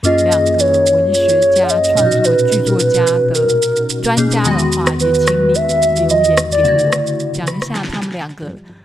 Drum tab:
SH |x--x--x--x--x--x--x-----x--x--x--x--x--x--x--x--|x--x--x--x--x--x--x-----x--x--x--x--x--x--x--x--|x--x--x--x--x--x--x-----x--x--x--x--x--x--x--x--|x--x--x--x--x--x--x--x--x--x--x--x--x--x--x--x--|
SD |------------------------------------------------|------------------------------------------------|---------r--------r-----------------------r-----|------r-----------r--r--o-o-o-o-o-o-o-o-o-o-o-o-|